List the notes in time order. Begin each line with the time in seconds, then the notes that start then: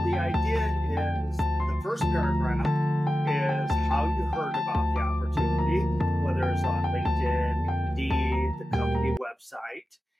Already playing: F2 D3 F3 A3 F4
0.13 G5
0.34 D2 A5
0.56 A5
0.87 F2
0.97 G5
1.13 D2
1.39 D2 A5
1.60 C6
2.00 D2 D3 F3 A3 F4 A5
2.44 C2
2.65 D3 A5
3.07 G5
3.27 A5
3.49 G5
3.70 D2 A5
3.91 A5
4.12 C2
4.23 D2
4.33 G5
4.54 A5
4.75 D2 A5
4.96 D6
5.35 D2 D3 F3 A#3 F4 A5
5.40 A#4
5.58 A#5
6.00 F2 A5
6.42 G5
6.64 A5
6.84 G5
7.05 D2 A5
7.26 A5
7.58 F2
7.68 G5
7.84 D2
8.10 D2 A5
8.32 A#5
8.71 D2 A#2 G3 A#3 G4 G5
8.76 A#4
8.95 A#5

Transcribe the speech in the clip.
the idea is the first paragraph is how you heard about the opportunity, whether it's on LinkedIn, Indeed, the company website.